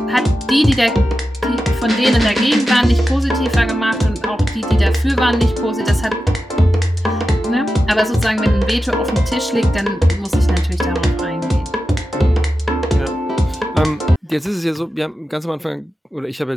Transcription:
Already playing: synth stab A3 D4 F4 G4
0.17 nylon-string guitar D4 F4, open hi-hat
0.25 kick, open hi-hat
0.41 closed hi-hat
0.49 cross-stick
0.64 fm bass A2, kick, closed hi-hat
0.72 finger snap, open hi-hat
0.88 synth stab C4 D4 E4 A#4, closed hi-hat
0.95 fm bass C2, nylon-string guitar G4 A#4, kick
1.11 high bongo
1.19 finger snap, open hi-hat
1.35 closed hi-hat
1.42 synth stab C4 D4 E4 A#4, cross-stick
1.58 closed hi-hat, high bongo
1.66 fm bass A#1, nylon-string guitar G4 A#4, finger snap, kick, open hi-hat
1.81 synth stab C4 D4 E4 A#4, closed hi-hat
1.90 snare
2.05 nylon-string guitar C4 A4, snare
2.13 synth stab C4 D4 E4 A#4, kick, open hi-hat
2.21 snare
2.28 closed hi-hat
2.36 cross-stick, snare
2.52 snare, closed hi-hat, high bongo
2.60 open hi-hat
2.68 snare
2.75 closed hi-hat
2.83 fm bass D2, nylon-string guitar D4 F4, kick, crash
2.99 high bongo
3.07 finger snap, open hi-hat
3.22 closed hi-hat
3.30 synth stab C4 D4 F4 A4, cross-stick
3.46 high bongo
3.53 fm bass C2, nylon-string guitar D4 F4, finger snap, kick, open hi-hat
3.69 synth stab C4 D4 F4 A4, closed hi-hat
3.92 nylon-string guitar C4 E4, open hi-hat
4.00 kick, open hi-hat
4.16 closed hi-hat
4.24 cross-stick
4.39 fm bass G2, kick, closed hi-hat
4.47 finger snap, open hi-hat
4.63 synth stab C4 D4 F4 A4, closed hi-hat
4.71 fm bass D2, nylon-string guitar F4 A4, kick
4.86 high bongo
4.95 finger snap, open hi-hat
5.10 closed hi-hat
5.18 synth stab C4 D4 F4 A4, cross-stick
5.33 high bongo
5.41 fm bass C2, nylon-string guitar F4 A4, kick, open hi-hat
5.56 synth stab C4 D4 F4 A4, closed hi-hat
5.80 nylon-string guitar E4 G4
5.88 kick, open hi-hat
6.04 closed hi-hat
6.11 cross-stick
6.27 fm bass G2, kick, closed hi-hat, high bongo
6.35 finger snap, open hi-hat
6.50 synth stab C4 D4 F4 A4, closed hi-hat
6.58 fm bass F2, nylon-string guitar F4 A4, kick
6.74 high bongo
6.82 finger snap, open hi-hat
6.97 closed hi-hat
7.05 synth stab A3 D4 F4 G4, cross-stick
7.21 high bongo
7.28 fm bass D2, nylon-string guitar F4 A4, finger snap, kick, open hi-hat
7.44 synth stab A3 D4 F4 G4, closed hi-hat
7.67 nylon-string guitar E4 G4, open hi-hat
7.75 kick, open hi-hat
7.91 closed hi-hat
7.99 cross-stick
8.14 fm bass A2, kick, closed hi-hat
8.23 finger snap, open hi-hat
8.38 synth stab C4 D4 E4 A#4, closed hi-hat
8.46 fm bass C2, nylon-string guitar E4 C5, kick
8.62 high bongo
8.69 finger snap, open hi-hat
8.85 closed hi-hat
8.93 synth stab C4 D4 E4 A#4, cross-stick
9.08 high bongo
9.16 fm bass A#1, nylon-string guitar E4 C5, kick, open hi-hat
9.31 synth stab C4 D4 E4 A#4, closed hi-hat
9.55 nylon-string guitar C4 A4
9.63 synth stab C4 D4 E4 A#4, kick, open hi-hat
9.78 closed hi-hat
9.86 cross-stick
10.02 fm bass E2, kick, closed hi-hat, high bongo
10.10 finger snap, open hi-hat
10.25 closed hi-hat
10.33 fm bass D2, nylon-string guitar D4 F4, kick
10.49 high bongo
10.57 finger snap, open hi-hat
10.72 closed hi-hat
10.80 synth stab C4 D4 F4 A4, cross-stick
10.96 high bongo
11.03 fm bass C2, nylon-string guitar D4 F4, finger snap, kick, open hi-hat
11.19 synth stab C4 D4 F4 A4, closed hi-hat
11.42 nylon-string guitar C4 E4, open hi-hat
11.50 kick, open hi-hat
11.66 closed hi-hat
11.74 cross-stick
11.89 fm bass G2, kick, closed hi-hat
11.97 finger snap, open hi-hat
12.13 synth stab C4 D4 F4 A4, closed hi-hat
12.20 fm bass D2, nylon-string guitar F4 A4, kick
12.36 high bongo
12.44 finger snap, open hi-hat
12.60 closed hi-hat
12.68 synth stab C4 D4 F4 A4, cross-stick
12.83 high bongo
12.91 fm bass C2, nylon-string guitar F4 A4, kick, open hi-hat
13.06 synth stab C4 D4 F4 A4, closed hi-hat
13.29 nylon-string guitar E4 G4
13.38 kick, open hi-hat
13.54 closed hi-hat
13.62 cross-stick
13.77 fm bass G2, kick, closed hi-hat, high bongo
13.85 finger snap, open hi-hat
14.00 synth stab C4 D4 F4 A4, closed hi-hat
14.08 fm bass F2, nylon-string guitar E4 G4, kick

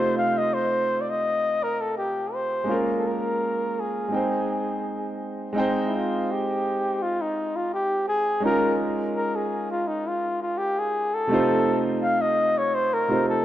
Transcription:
Already playing: grand piano C3 A3 C4 D#4 F4 C5, flugelhorn C5
0.18 flugelhorn F5
0.38 flugelhorn D#5
0.54 flugelhorn C5
1.01 flugelhorn D5
1.10 flugelhorn D#5
1.63 flugelhorn A#4
1.81 flugelhorn A4
1.97 flugelhorn G4
2.34 flugelhorn C5
2.64 grand piano G#3 A#3
2.68 grand piano C#4 F4 A#4
2.99 flugelhorn A4
3.07 flugelhorn A#4
3.80 flugelhorn G#4
4.08 grand piano G#3 C4 D#4
4.14 grand piano C5 G5
5.53 grand piano G#3 C4 D#4
5.58 grand piano C5 G5
5.87 flugelhorn E4
5.96 flugelhorn F4
6.32 flugelhorn G4
7.02 flugelhorn F4
7.21 flugelhorn D#4
7.56 flugelhorn F4
7.73 flugelhorn G4
8.08 flugelhorn G#4
8.40 grand piano G#3 C#4 D#4
8.45 grand piano F4 A#4, flugelhorn A#4
9.16 flugelhorn A#4
9.36 flugelhorn G#4
9.71 flugelhorn F4
9.87 flugelhorn D#4
10.07 flugelhorn F4
10.42 flugelhorn F4
10.58 flugelhorn G4
10.79 flugelhorn G#4
11.14 flugelhorn A4
11.27 grand piano C3 A3 C4
11.32 grand piano D#4 F4 C5
12.02 flugelhorn F5
12.21 flugelhorn D#5
12.58 flugelhorn C#5
12.74 flugelhorn C5
12.94 flugelhorn A#4
13.08 grand piano C3 A3 C4 D#4 F4 C5
13.29 flugelhorn A4

